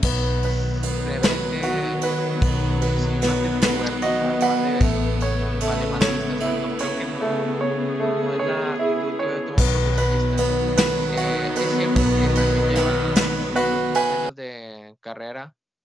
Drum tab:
CC |x-----|------|------|------|
RD |-xxxxx|xxxxxx|xxxxxx|------|
SD |---o--|--oo--|---o--|------|
BD |o-----|o-----|o-----|------|

CC |x-----|------|
RD |-xxxxx|xxxxxx|
SD |---o--|--oo--|
BD |o-----|o-----|